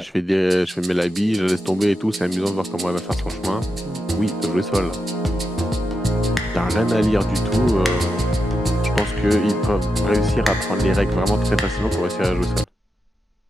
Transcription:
0.50 analog synth pad F3, shaker
0.69 shaker
0.74 analog synth pad G#4
0.83 shaker
1.02 analog synth pad A#3, shaker
1.06 analog synth pad D#4
1.16 shaker
1.34 shaker
1.48 shaker
1.67 shaker
1.81 shaker
2.14 shaker
2.32 shaker
2.46 shaker
2.59 analog synth pad C5
2.65 shaker
2.79 shaker
2.98 shaker
3.11 kick, shaker
3.30 djembe slap, shaker
3.43 djembe tone, shaker
3.62 kick, shaker
3.77 shaker
3.95 shaker
4.09 djembe bass, shaker
4.28 shaker
4.42 shaker
4.74 kick, djembe tone, shaker
4.93 shaker
5.08 shaker
5.25 kick, djembe slap, djembe tone, shaker
5.40 shaker
5.58 djembe tone, djembe bass, shaker
5.72 kick, shaker
5.91 djembe slap
6.04 fretless electric bass A#1, shaker
6.24 shaker
6.37 finger snap, kick, shaker
6.55 fretless electric bass A#1
6.70 djembe bass, shaker
6.89 shaker
7.02 fretless electric bass A#1, kick, shaker
7.20 djembe slap, shaker
7.36 shaker
7.52 fretless electric bass G#1, djembe slap, shaker
7.68 kick, shaker
7.86 fretless electric bass A#1, finger snap, shaker
8.00 djembe tone, djembe bass, shaker
8.18 fretless electric bass A#1, djembe slap, shaker
8.33 kick, shaker
8.51 djembe slap
8.65 fretless electric bass A#1, djembe tone, shaker
8.84 shaker
8.98 finger snap, kick, shaker
9.16 fretless electric bass A#1
9.31 djembe bass, shaker
9.49 shaker
9.63 fretless electric bass A#1, kick, shaker
9.82 shaker
9.96 djembe tone, shaker
10.14 fretless electric bass G#1, shaker
10.29 kick, shaker
10.46 fretless electric bass A#1, finger snap, djembe slap, djembe tone, shaker
10.62 shaker
10.79 fretless electric bass A#1, djembe tone, shaker
10.94 kick, shaker
11.12 djembe slap
11.26 fretless electric bass A#1, shaker
11.45 shaker
11.59 finger snap, kick, shaker
11.77 fretless electric bass A#1
11.91 djembe bass, shaker
12.10 shaker
12.24 fretless electric bass A#1, kick, shaker
12.42 djembe slap, shaker
12.57 shaker

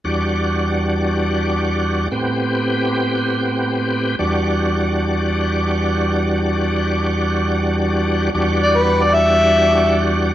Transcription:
0.04 tonewheel organ E2 G3 D4 F#4
2.12 tonewheel organ A2 B3 C4 G4
4.19 tonewheel organ E2 G3 D4 F#4
8.34 tonewheel organ E2 G3 D4 F#4
8.63 harmonica D5
8.77 harmonica B4
9.03 harmonica D5
9.14 harmonica E5

